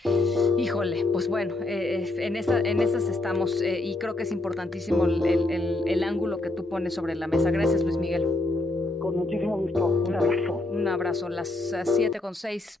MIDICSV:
0, 0, Header, 1, 2, 480
1, 0, Start_track
1, 0, Tempo, 500000
1, 11643, End_track
2, 0, Start_track
2, 0, Title_t, "FM electric piano"
2, 0, Program_c, 0, 5
2, 48, Note_on_c, 0, 65, 76
2, 53, Note_on_c, 0, 67, 72
2, 56, Note_on_c, 0, 43, 64
2, 56, Note_on_c, 0, 70, 70
2, 61, Note_on_c, 0, 74, 83
2, 241, Control_c, 0, 64, 127
2, 258, Note_off_c, 0, 65, 0
2, 260, Note_off_c, 0, 67, 0
2, 262, Note_off_c, 0, 70, 0
2, 264, Note_off_c, 0, 74, 0
2, 337, Note_on_c, 0, 65, 81
2, 342, Note_on_c, 0, 67, 70
2, 346, Note_on_c, 0, 70, 74
2, 349, Note_on_c, 0, 74, 84
2, 1168, Note_off_c, 0, 65, 0
2, 1170, Note_off_c, 0, 67, 0
2, 1172, Note_off_c, 0, 70, 0
2, 1174, Note_off_c, 0, 74, 0
2, 2344, Note_off_c, 0, 43, 0
2, 2375, Note_on_c, 0, 65, 72
2, 2379, Note_on_c, 0, 67, 70
2, 2380, Note_on_c, 0, 43, 66
2, 2381, Note_on_c, 0, 70, 72
2, 2385, Note_on_c, 0, 74, 83
2, 2585, Note_off_c, 0, 65, 0
2, 2587, Note_off_c, 0, 67, 0
2, 2588, Note_off_c, 0, 70, 0
2, 2589, Note_off_c, 0, 74, 0
2, 2666, Note_on_c, 0, 65, 77
2, 2671, Note_on_c, 0, 67, 71
2, 2672, Note_on_c, 0, 70, 74
2, 2678, Note_on_c, 0, 74, 88
2, 3496, Note_off_c, 0, 65, 0
2, 3498, Note_off_c, 0, 67, 0
2, 3499, Note_off_c, 0, 70, 0
2, 3502, Note_off_c, 0, 74, 0
2, 4669, Note_off_c, 0, 43, 0
2, 4705, Note_on_c, 0, 64, 73
2, 4710, Note_on_c, 0, 65, 69
2, 4712, Note_on_c, 0, 41, 70
2, 4713, Note_on_c, 0, 69, 69
2, 4718, Note_on_c, 0, 72, 85
2, 4720, Control_c, 0, 64, 0
2, 4859, Control_c, 0, 64, 127
2, 4913, Note_off_c, 0, 64, 0
2, 4916, Note_off_c, 0, 65, 0
2, 4917, Note_off_c, 0, 69, 0
2, 4920, Note_off_c, 0, 72, 0
2, 4995, Note_on_c, 0, 64, 80
2, 4999, Note_on_c, 0, 65, 74
2, 5004, Note_on_c, 0, 69, 73
2, 5007, Note_on_c, 0, 72, 87
2, 5824, Note_off_c, 0, 64, 0
2, 5826, Note_off_c, 0, 65, 0
2, 5829, Note_off_c, 0, 69, 0
2, 5830, Note_off_c, 0, 72, 0
2, 6999, Note_off_c, 0, 41, 0
2, 7032, Note_on_c, 0, 64, 78
2, 7037, Note_on_c, 0, 40, 66
2, 7037, Note_on_c, 0, 67, 71
2, 7038, Note_on_c, 0, 52, 65
2, 7038, Note_on_c, 0, 70, 72
2, 7044, Note_on_c, 0, 72, 87
2, 7049, Control_c, 0, 64, 0
2, 7216, Control_c, 0, 64, 127
2, 7240, Note_off_c, 0, 64, 0
2, 7243, Note_off_c, 0, 67, 0
2, 7243, Note_off_c, 0, 70, 0
2, 7246, Note_off_c, 0, 72, 0
2, 7321, Note_on_c, 0, 64, 84
2, 7325, Note_on_c, 0, 67, 72
2, 7330, Note_on_c, 0, 70, 73
2, 7333, Note_on_c, 0, 72, 93
2, 8151, Note_off_c, 0, 64, 0
2, 8153, Note_off_c, 0, 67, 0
2, 8155, Note_off_c, 0, 70, 0
2, 8157, Note_off_c, 0, 72, 0
2, 9325, Note_off_c, 0, 40, 0
2, 9326, Note_off_c, 0, 52, 0
2, 9357, Note_on_c, 0, 65, 74
2, 9361, Note_on_c, 0, 43, 66
2, 9361, Note_on_c, 0, 67, 66
2, 9366, Note_on_c, 0, 70, 68
2, 9368, Note_on_c, 0, 74, 80
2, 9377, Control_c, 0, 64, 0
2, 9513, Control_c, 0, 64, 127
2, 9670, Note_off_c, 0, 65, 0
2, 9672, Note_off_c, 0, 67, 0
2, 9674, Note_off_c, 0, 70, 0
2, 9675, Note_off_c, 0, 74, 0
2, 9792, Note_on_c, 0, 65, 74
2, 9796, Note_on_c, 0, 67, 70
2, 9799, Note_on_c, 0, 70, 68
2, 9805, Note_on_c, 0, 74, 84
2, 10622, Note_off_c, 0, 65, 0
2, 10624, Note_off_c, 0, 67, 0
2, 10626, Note_off_c, 0, 70, 0
2, 10629, Note_off_c, 0, 74, 0
2, 11392, Note_on_c, 0, 65, 69
2, 11397, Note_on_c, 0, 67, 69
2, 11399, Note_on_c, 0, 70, 68
2, 11405, Note_on_c, 0, 74, 80
2, 11602, Note_off_c, 0, 65, 0
2, 11605, Note_off_c, 0, 67, 0
2, 11606, Note_off_c, 0, 70, 0
2, 11609, Note_off_c, 0, 74, 0
2, 11643, Note_off_c, 0, 43, 0
2, 11643, End_track
0, 0, End_of_file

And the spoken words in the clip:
Híjole, pues bueno, eh, en, esa, en esas estamos eh, y creo que es importantísimo el, el, el, ángulo que tú pones sobre la mesa. Gracias, Luis Miguel. Con muchísimo gusto. Un abrazo. Un abrazo. Las siete con seis.